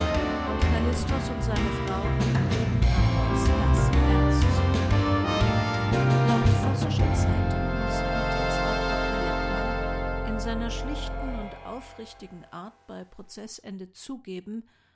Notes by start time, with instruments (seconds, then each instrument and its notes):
Already playing: upright bass D#2, trombone section C3 F3 A3 C4 D#4, trumpet section C4 F4 A4 D#5
0.14 upright bass D2, hollow-body jazz guitar D3 A3 C4 F#4, trombone section F#3 A3 D4, trumpet section C4 F#4 A4 D5, kick, ride
0.47 trombone section F#3 A3 C4, trumpet section A3 D4 F#4 C5
0.61 upright bass D#2, hollow-body jazz guitar D3 A3 C4 F#4, kick, hi-hat pedal, ride
0.93 ride
1.08 upright bass E2, hollow-body jazz guitar C3 G3 A#3 E4, trombone section G3 A#3 E4, kick, ride
1.25 upright bass C2
1.40 upright bass A#1
1.55 upright bass D2, hollow-body jazz guitar C3 G3 A#3 E4, kick, hi-hat pedal, ride
1.87 ride
2.03 upright bass C2, hollow-body jazz guitar C3 G3 A#3 E4
2.20 snare
2.34 muted upright bass stroke, floor tom
2.49 upright bass A#1, hollow-body jazz guitar C3 G3 A#3 E4, snare, hi-hat pedal
2.82 kick, crash
2.97 upright bass A1, hollow-body jazz guitar A2 G3 C4 E4, trombone section E3 G3 C4, trumpet section A3 E4 G4 C5, kick
3.29 grand piano G3 A3 C4 E4 G4
3.45 upright bass D2, hollow-body jazz guitar A2 G3 C4 E4, kick, hi-hat pedal, ride
3.61 upright bass C2
3.76 upright bass A1, grand piano F3 A#3 C4 D4 A#4, ride
3.91 upright bass C2, hollow-body jazz guitar C3 G3 A#3 F4, trombone section G3 A#3 D4, trumpet section C4 G4 A#4 D5, kick, ride
4.40 upright bass F2, hollow-body jazz guitar C3 G3 A#3 F4, trombone section F3 G3 C4, trumpet section A#3 F4 G4 C5, kick, hi-hat pedal, ride
4.74 snare, ride
4.89 upright bass G2, trombone section F3 A#3 D4, hollow-body jazz guitar G3 A#3 F4 A4, trumpet section A#3 F4 A4 D5, kick, ride
5.23 grand piano F3 G3 D4 F4 G4, trumpet section C4 F4 A4 D#5, trombone section D#4
5.39 upright bass A2, hollow-body jazz guitar G3 A#3 F4 A4, trombone section G3 D4 F4, trumpet section D4 A4 A#4 F5, kick, hi-hat pedal, ride
5.74 ride
5.91 hollow-body jazz guitar C3 G3 A#3 F4, upright bass C3, grand piano G3 C4 D4 F4 A#4, trombone section G3 A#3 F4, trumpet section C4 G4 A#4 F5, snare
6.09 snare
6.27 snare
6.44 upright bass G2, hollow-body jazz guitar C3 G3 A#3 F4, snare, hi-hat pedal
6.63 mid tom
6.81 mid tom
6.97 upright bass F1, hollow-body jazz guitar F2 D#3, grand piano F2 F3 G3 D#4 A4 D5, trombone section F2 C3 D#3 A3, trumpet section D#4 A4 C5 F5, kick, crash
7.02 hollow-body jazz guitar A3
7.36 cymbal swell